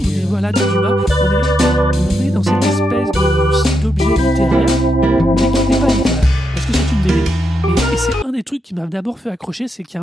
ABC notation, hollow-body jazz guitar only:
X:1
M:4/4
L:1/8
Q:"Swing" 1/4=116
K:C
V:1 name="Hollow-body jazz guitar"
z6 [F,B,D]2- | [F,B,D] [F,B,D] z6 | z [G,_B,E] z [G,B,E] z4 | z3 [G,_B,E] z4 |]